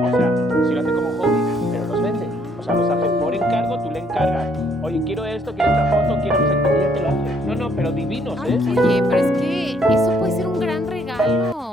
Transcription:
grand piano
Already playing: B2 F#4 D#5
0.13 B4
0.18 F#3
0.50 D#4 A#4
0.85 A#4
1.23 A#2 D4 G#4
1.61 F3
1.93 A#2 G#4
2.69 F3 F4 D5
3.02 D5
3.41 A#2 F5
4.10 G#5
4.16 D#2 C#5 F#5
4.56 A#2
4.94 D#3
5.60 D5 F5
5.66 D2
5.92 D#5
6.02 A#2
6.30 D5
6.39 D3
6.65 C#5
6.70 G#4
7.07 C#2
7.44 G#2
7.77 C#3
8.47 B2
8.77 B4
8.84 F#3
9.12 C#5
9.17 C#4
9.82 A4 E5
9.87 A2
10.21 F3
10.57 A3
11.19 D#5
11.23 A#2 A#4

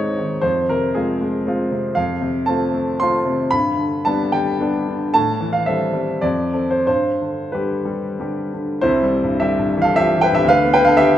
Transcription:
grand piano
Already playing: G#2 D#3 G#3 C4 D#4 C5 C#5 D#5
0.18 D#3
0.41 F2 C5
0.69 C3 A#4
0.95 G#3 C4 F4 G#4
1.21 G#3
1.47 G#3 C4 F4
1.72 C3
1.95 F2 F5
2.21 C3
2.46 A3 C4 F4 A5
2.74 A3
3.00 A3 C4 F4 C6
3.26 C3
3.51 G2 B5
3.77 D3
4.05 G3 B3 D4 A5
4.32 G3 G5
4.60 G3 B3 D4
4.87 D3
5.14 A2 A5
5.41 E3
5.53 F5
5.66 G3 C4 A4 E5
5.93 G3
6.21 F2 D5
6.53 C4 A4
6.71 C5
6.87 G2 C5
7.21 D3
7.52 D3 G3 G4 B4
7.85 G3
8.19 D3 G3 G4
8.53 D3
8.81 C2 E4 C5
9.03 G3
9.23 G2
9.40 G3 G4 E5
9.58 G2
9.77 E3
9.82 A4 F5
9.96 F3 G4 E5
10.16 E3
10.21 B4 G5
10.32 G2 G4 E5
10.44 D2
10.49 B4 F5
10.65 B3
10.74 B4 G5
10.81 D3 F5
10.87 A4
10.97 B3 G4 E5
11.14 D3

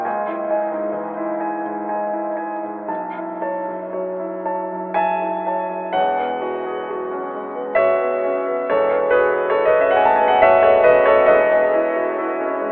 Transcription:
grand piano
0.05 C#2 G#5
0.27 E4
0.50 D#5 G#5
0.72 G#2
0.92 E3 D#5
1.17 E4
1.40 D#5 G#5
1.65 G#2
1.88 D#4 G#5
2.13 E4
2.36 D#5 G#5
2.63 G#2
2.88 B1 A5
3.17 E4
3.42 C#5 A5
3.68 F#2
3.93 F#3 C#5
4.20 E4
4.46 C#5 A5
4.72 F#2
4.94 E5 G#5 A5
5.21 E4
5.47 C#5 A5
5.69 F#2
5.93 E1 E2 C#5 F#5
6.20 B3
6.42 F#4
6.66 G#4
6.91 F#4
7.11 C#4
7.35 G#3
7.56 B3
7.75 F#4 C#5 E5
8.01 B3
8.24 C#4
8.48 B3
8.70 E1 E2 A4 C#5
8.91 B3
9.11 F#4 G#4 B4
9.34 G#4
9.50 A4 C#5
9.54 F#4
9.65 B4 D#5
9.79 C#4 E5
9.91 F#5
9.97 A3 G#5
10.05 A5
10.16 G#5
10.21 B3
10.28 D#5 F#5
10.42 F#4 C#5 E5
10.63 B3 A4 C#5
10.84 C#4 B4 D#5
11.06 B3 A4 C#5
11.26 E1 E2 B4 D#5
11.51 B3
11.74 E4
11.96 F#4
12.18 E4
12.40 C#4
12.62 G#3

